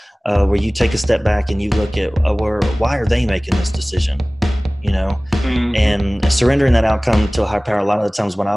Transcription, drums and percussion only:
0.35 kick, floor tom
0.58 floor tom
0.81 kick, snare, floor tom
1.04 floor tom
1.26 kick, floor tom
1.49 floor tom
1.72 kick, snare, floor tom
1.94 floor tom
2.16 kick, floor tom
2.39 floor tom
2.62 kick, snare, floor tom
2.85 floor tom
3.07 kick, floor tom
3.29 floor tom
3.52 kick, snare, floor tom
3.74 floor tom
3.97 kick, floor tom
4.20 floor tom
4.42 kick, snare, floor tom
4.65 floor tom
4.88 kick, floor tom
5.10 floor tom
5.33 kick, snare, floor tom
5.56 floor tom
5.78 kick, floor tom
6.00 floor tom
6.23 kick, snare, floor tom
6.46 floor tom
6.68 kick, floor tom
6.90 floor tom
7.13 kick, snare, floor tom
7.35 floor tom

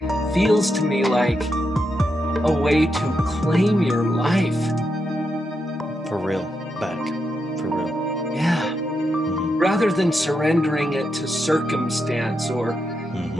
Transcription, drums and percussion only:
0.09 closed hi-hat
0.45 cross-stick
0.57 closed hi-hat
0.81 closed hi-hat
1.05 clap, closed hi-hat
1.28 kick
1.41 cross-stick
1.52 closed hi-hat
1.76 kick, closed hi-hat
2.00 kick, closed hi-hat
2.36 cross-stick
2.48 closed hi-hat
2.71 closed hi-hat
2.95 clap, closed hi-hat
3.19 kick
3.43 closed hi-hat
3.55 cross-stick
3.67 closed hi-hat
3.90 closed hi-hat
4.26 cross-stick
4.38 closed hi-hat
4.62 closed hi-hat, open hi-hat
4.70 closed hi-hat
4.78 closed hi-hat

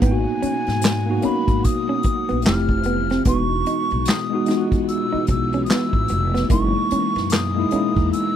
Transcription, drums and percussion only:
0.02 kick, closed hi-hat
0.43 closed hi-hat
0.67 snare, closed hi-hat
0.81 snare, clap, closed hi-hat
1.22 closed hi-hat
1.48 kick, closed hi-hat
1.64 kick, closed hi-hat
2.03 kick, closed hi-hat
2.29 closed hi-hat
2.42 closed hi-hat
2.46 snare, clap
2.69 kick
2.83 closed hi-hat
3.10 snare, closed hi-hat
3.25 kick, closed hi-hat
3.66 closed hi-hat
3.90 closed hi-hat
4.05 snare, clap, closed hi-hat
4.46 snare, closed hi-hat
4.72 kick, closed hi-hat
4.89 closed hi-hat
5.27 kick, closed hi-hat
5.53 closed hi-hat
5.66 closed hi-hat
5.70 snare, clap
5.93 kick
6.08 closed hi-hat
6.35 snare, closed hi-hat
6.50 kick, closed hi-hat
6.91 closed hi-hat
7.15 snare, closed hi-hat
7.30 snare, clap, closed hi-hat
7.71 closed hi-hat
7.96 kick
8.13 closed hi-hat

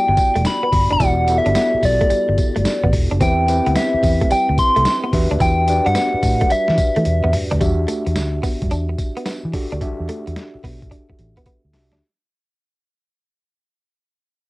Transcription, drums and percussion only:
0.17 kick, closed hi-hat, tambourine
0.36 closed hi-hat
0.45 snare, closed hi-hat, tambourine
0.72 kick, open hi-hat
0.91 closed hi-hat
1.00 kick, closed hi-hat, tambourine
1.28 closed hi-hat, tambourine
1.46 closed hi-hat
1.55 snare, closed hi-hat, tambourine
1.83 kick, open hi-hat, tambourine
2.01 kick, closed hi-hat
2.10 closed hi-hat, tambourine
2.38 kick, closed hi-hat, tambourine
2.56 closed hi-hat
2.65 snare, closed hi-hat, tambourine
2.84 kick
2.93 kick, open hi-hat
3.12 closed hi-hat
3.21 kick, closed hi-hat, tambourine
3.48 closed hi-hat, tambourine
3.66 closed hi-hat
3.76 snare, closed hi-hat, tambourine
4.03 kick, open hi-hat, tambourine
4.22 kick, closed hi-hat
4.31 closed hi-hat, tambourine
4.58 kick, closed hi-hat, tambourine
4.77 closed hi-hat
4.85 snare, closed hi-hat, tambourine
5.13 kick, open hi-hat
5.31 closed hi-hat
5.40 kick, closed hi-hat, tambourine
5.68 closed hi-hat, tambourine
5.86 closed hi-hat
5.95 snare, closed hi-hat, tambourine
6.23 kick, open hi-hat, tambourine
6.41 kick, closed hi-hat
6.50 closed hi-hat, tambourine
6.68 snare
6.78 kick, closed hi-hat, tambourine
6.96 closed hi-hat
7.05 closed hi-hat, high tom
7.24 mid tom
7.33 mid tom, open hi-hat
7.51 closed hi-hat, floor tom
7.61 kick, closed hi-hat, tambourine
7.88 closed hi-hat, tambourine
8.07 closed hi-hat
8.16 snare, closed hi-hat, tambourine
8.43 kick, open hi-hat, tambourine
8.62 kick, closed hi-hat
8.71 closed hi-hat, tambourine
8.98 kick, closed hi-hat, tambourine
9.17 closed hi-hat
9.26 snare, closed hi-hat, tambourine
9.54 kick, open hi-hat
9.72 closed hi-hat
9.81 kick, closed hi-hat
10.09 closed hi-hat
10.27 closed hi-hat
10.36 snare, closed hi-hat
10.64 kick, open hi-hat
10.82 kick, closed hi-hat
10.91 kick, closed hi-hat
11.10 kick
11.19 closed hi-hat
11.37 kick, closed hi-hat
11.46 kick, closed hi-hat
11.73 snare, open hi-hat
11.92 snare, closed hi-hat

